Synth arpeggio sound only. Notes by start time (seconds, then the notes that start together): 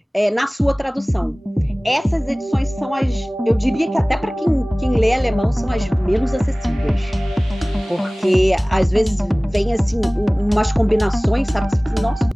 0.60 G3
0.97 G3
1.21 A#3
1.45 G3
1.70 G3
2.05 G3
2.29 A#3
2.53 G3
2.78 G3
3.15 G3
3.39 A#3
3.63 G3
3.87 G3
4.23 G3
4.47 A#3
4.71 G3
4.95 G3
5.33 G3
5.57 A#3
5.81 G3
6.05 G3
6.40 G3
6.64 A#3
6.89 G3
7.13 G3
7.50 G3
7.75 G3
7.99 G3
8.23 G3
8.34 G3
8.71 G3
8.95 A#3
9.20 G3
9.44 G3
9.79 G3
10.03 A#3
10.27 G3
10.52 G3
10.89 G3
11.13 A#3
11.38 G3
11.62 G3
11.97 G3
12.21 A#3